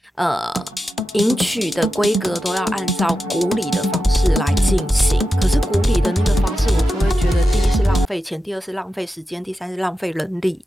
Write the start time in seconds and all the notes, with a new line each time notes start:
0.56 F#3 C#4, kick, closed hi-hat
0.67 closed hi-hat
0.77 open hi-hat
0.88 closed hi-hat
0.98 A3 A4, kick, closed hi-hat
1.09 closed hi-hat
1.16 F#3 A5, open hi-hat
1.30 G3, closed hi-hat
1.40 F#3, kick, closed hi-hat
1.51 closed hi-hat
1.61 F#5, open hi-hat
1.72 closed hi-hat
1.82 A3, kick, closed hi-hat
1.93 closed hi-hat
2.04 F#3, open hi-hat
2.14 G3, closed hi-hat
2.25 F#3, kick, closed hi-hat
2.36 closed hi-hat
2.46 open hi-hat
2.57 closed hi-hat
2.67 A3, kick, closed hi-hat
2.78 closed hi-hat
2.88 F#3, open hi-hat
2.99 G3, closed hi-hat
3.09 F#3, kick, closed hi-hat
3.20 closed hi-hat
3.30 open hi-hat
3.41 closed hi-hat
3.51 A3, kick, closed hi-hat
3.62 closed hi-hat
3.73 F#3, open hi-hat
3.83 G3, closed hi-hat
3.94 F#3, kick, closed hi-hat, riser
4.05 F#1, closed hi-hat
4.15 F#1, open hi-hat
4.26 F#1, closed hi-hat
4.36 A3, kick, closed hi-hat
4.47 F#2, closed hi-hat
4.57 F#1 F#3, open hi-hat
4.68 F#1 G3, closed hi-hat
4.78 F#3, kick, closed hi-hat
4.89 F#1, closed hi-hat
4.99 F#1, open hi-hat
5.10 F#1, closed hi-hat
5.20 A3, kick, closed hi-hat
5.31 F#2, closed hi-hat
5.42 F#1 F#3, open hi-hat
5.52 F#1 G3, closed hi-hat
5.63 F#3, kick, closed hi-hat
5.74 F#2, closed hi-hat
5.84 F#1, open hi-hat
5.95 F#1, closed hi-hat
6.05 A3, kick, closed hi-hat
6.16 F#2, closed hi-hat
6.26 F#1 F#3, open hi-hat
6.37 F#1 G3, closed hi-hat
6.47 F#3, kick, closed hi-hat
6.58 G1, closed hi-hat
6.68 A1, open hi-hat
6.79 A1, closed hi-hat
6.89 F#4, closed hi-hat
7.00 F#1 E3, closed hi-hat
7.11 F#1 F#4, open hi-hat
7.21 F#1 E3, closed hi-hat
7.32 F#3 C#4, kick, closed hi-hat, crash
7.43 F#1, closed hi-hat
7.53 F#1, open hi-hat
7.64 F#1, closed hi-hat
7.74 A3, kick, closed hi-hat
7.85 F#2, closed hi-hat
7.95 F#1 F#3, open hi-hat